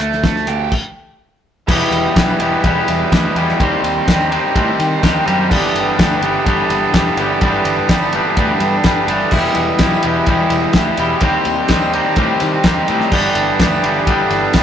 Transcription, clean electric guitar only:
0.00 D3 A3
0.25 D3 A3
0.49 D3 A3
1.68 E2 B2 E3 G3 B3 G4
2.15 E2 B2 E3 G3 B3 G4
2.40 E2 B2 E3 G3 B3 G4
2.63 E2 B2 E3 G3 B3 G4
3.11 E2 B2 E3 G3 B3 G4
3.36 E2 B2 E3 G3 B3 G4
3.60 D#3 G3 C4 D4 G4
4.07 D#3 G3 C4 D4 G4
4.31 D#3 G3 C4 D4 G4
4.54 D#3 G3 C4 D4 G4
5.02 D#3 G3 C4 D4 G4
5.25 D#3 G3 C4 D4 G4
5.50 G2 D3 E3 G3 B3 G4
5.98 G2 D3 E3 G3 B3 G4
6.22 G2 D3 E3 G3 B3 G4
6.46 G2 D3 E3 G3 B3 G4
6.93 G2 D3 E3 G3 B3 G4
7.18 G2 D3 E3 G3 B3 G4
7.42 G2 D3 E3 G3 B3 G4
7.89 G2 D3 E3 G3 B3 G4
8.13 G2 D3 E3 G3 B3 G4
8.36 G2 D3 E3 G3 B3 G4
8.84 G2 D3 E3 G3 B3 G4
9.07 G2 D3 E3 G3 B3 G4
9.31 E2 B2 E3 G3 E4 G4
9.79 E2 B2 E3 G3 E4 G4
10.03 E2 B2 E3 G3 E4 G4
10.26 E2 B2 E3 G3 E4 G4
10.74 E2 B2 E3 G3 E4 G4
10.98 E2 B2 E3 G3 E4 G4
11.21 D#3 G3 C4 D4 G4
11.69 D#3 G3 C4 D4 G4
11.93 D#3 G3 C4 D4 G4
12.17 D#3 G3 C4 D4 G4
12.64 D#3 G3 C4 D4 G4
12.88 D#3 G3 C4 D4 G4
13.11 G2 D3 E3 G3 B3 G4
13.59 G2 D3 E3 G3 B3 G4
13.83 G2 D3 E3 G3 B3 G4
14.06 G2 D3 E3 G3 B3 G4
14.54 G2 D3 E3 G3 B3 G4

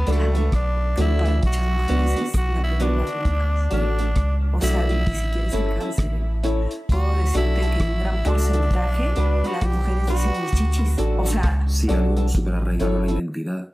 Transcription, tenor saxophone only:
Already playing: B3
0.11 A3
0.55 D4
1.01 E4
1.46 F#4
2.38 F#4
2.64 E4
2.82 D4
3.73 D4
4.64 E4
6.92 F#4
7.37 E4
8.28 D4
9.47 F#4
9.66 G4
10.10 F#4

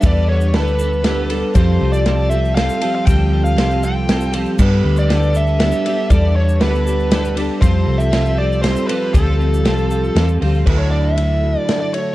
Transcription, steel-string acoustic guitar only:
0.01 G3 D4 A4 B4
0.53 G3 D4 A4 B4
0.78 A4 B4
0.82 D4
1.02 G3 D4 A4
1.06 B4
1.28 A4 B4
1.32 D4
1.54 F3 G3 C4 G4 A4
2.05 G3 C4 G4 A4
2.30 C4 G4 A4
2.55 G3 C4 G4 A4
2.81 C4 G4 A4
3.06 F3 G3 C4 G4 A4
3.56 G3 C4 G4 A4
3.83 C4 G4 A4
4.07 G3 C4 G4 A4
4.32 C4 G4 A4
4.58 G3 B3 D4 G4 A4
5.10 B3 D4 G4 A4
5.61 B3 D4 G4 A4
5.85 D4 G4 A4
6.10 G3 B3 D4 G4 A4
6.59 B3 D4 G4 A4
6.85 D4 G4 A4
7.11 B3 D4 G4 A4
7.35 D4 G4 A4
7.60 F3 G3 C4 G4 A4
8.10 G3 C4 G4 A4
8.36 C4 G4 A4
8.61 G3 C4 G4
8.65 A4
8.87 C4 G4 A4
9.13 F3 G3 C4 G4 A4
9.65 G3 C4 G4 A4
10.15 G3 C4 G4
10.19 A4
10.41 C4 G4 A4
10.67 D3 A3 E4 F#4 A4
11.16 A3 E4 F#4 A4
11.41 E4 F#4 A4
11.67 A3 E4 F#4 A4
11.93 E4 F#4 A4

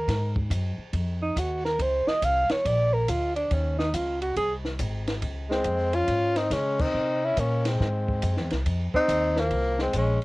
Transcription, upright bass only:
0.08 G#2
0.50 F#2
0.78 muted upright bass stroke
0.93 F2
1.36 D#2
1.79 C#2
2.07 muted upright bass stroke
2.22 C2
2.65 A#1
3.08 D2
3.51 D#2
3.94 C#2
4.36 C2
4.79 G#1
5.22 C#2
5.65 F2
6.08 G#2
6.50 C#3
6.94 C3
7.37 A#2
7.80 G#2
8.23 F#2
8.38 E2
8.52 C2
8.66 F2
8.94 muted upright bass stroke
9.08 D#2
9.51 C2
9.94 A#1

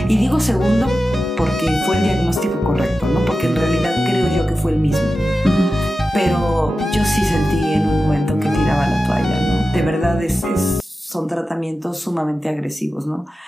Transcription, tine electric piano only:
0.58 G#3 C#4 F#4 A#4
1.11 G#3 C#4 F#4 B4
1.80 G#3 C#4 F#4 C#5
2.36 G#3 C#4 F#4 A#4
3.03 G#3 C#4 F#4 G#4
3.57 G#3 C#4 F#4 A#4
4.24 G#3 C#4 F#4 C#5
4.90 G3 C4 F4 A#4
5.45 G3 C4 F4 G4
6.13 G3 C4 F4 A#4
6.67 G#3 C4 F4 G#4
7.33 G3 C4 F4 G4
7.87 G3 C4 F4 A#4
8.53 G3 C4 F4 G#4
9.20 G#3 C#4 F#4 A#4
9.73 G#3 C#4 F#4 C#5
10.42 G#3 C#4 F#4 G#4

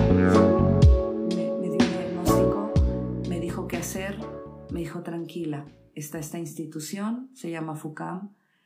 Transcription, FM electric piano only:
Already playing: B3 E4 F#4 A4 C#5
0.33 A3 E4 F#4 G#4 C#5
2.26 D4 E4 F#4 A4 C#5
4.20 D4 E4 F#4 A4 C#5

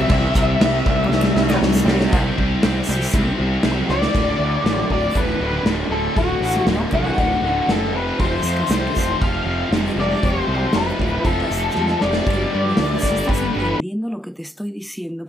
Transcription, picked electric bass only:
0.09 C2
0.35 C2
0.60 C2
0.86 C2
1.09 C2
1.35 C2
1.61 C2
1.85 C2
2.13 C2
2.37 C2
2.64 C2
2.89 C2
3.14 C2
3.40 C2
3.64 C2
3.89 C#2
4.14 D1
4.39 D2
4.64 A1
4.90 D1
5.15 D1
5.40 D1
5.65 D1
5.89 D1
6.17 D1
6.41 A1
6.66 D1
6.92 C2
7.18 D1
7.42 D1
7.68 F#1
7.92 F1
8.19 F1
8.43 F2
8.69 C2
8.97 F1
9.21 F1
9.45 F1
9.71 F1
9.96 F1
10.23 F1
10.48 C2
10.74 F1
10.99 D1
11.24 F1
11.51 F1
11.77 F2
12.03 F1
12.27 G1
12.55 G2
12.79 D2
13.03 G1
13.28 G1
13.56 G1

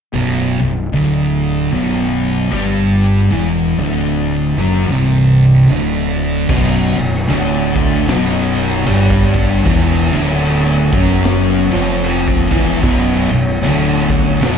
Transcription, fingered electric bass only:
0.14 B0
0.61 B0
0.93 D1
1.72 B0
2.52 G1
3.30 E1
3.78 D1
4.57 F#1
4.89 C1
5.69 D1
6.50 B0
6.96 B0
7.29 D1
8.08 B0
8.87 G1
9.66 E1
10.13 D1
10.93 F#1
11.73 F1
12.52 E1
12.84 B0
13.31 B0
13.62 D1
14.42 B0

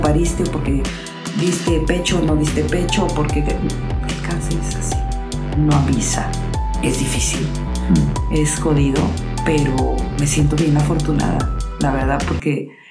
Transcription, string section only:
Already playing: E3 G3 B3 E4
1.67 G4
4.92 E4
8.16 G4
11.40 B4

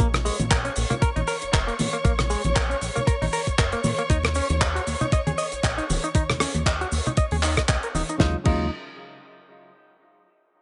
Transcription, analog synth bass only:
0.00 A#1
0.40 A#1
0.77 A#1
1.02 A#1
1.16 A#1
1.42 F1
1.53 F1
1.79 A#2
2.05 A#1
2.44 A#1
2.82 A#1
3.22 A#1
3.47 F1
3.59 F1
3.84 A#2
4.10 D#2
4.50 D#2
4.87 D#2
5.12 D#2
5.27 D#2
5.52 A#1
5.64 A#1
5.89 D#1
6.15 D#2
6.55 D#2
6.92 D#2
7.32 D#2
7.57 C#2
7.69 C#2
7.94 D#1
8.20 D#2
8.46 D#2

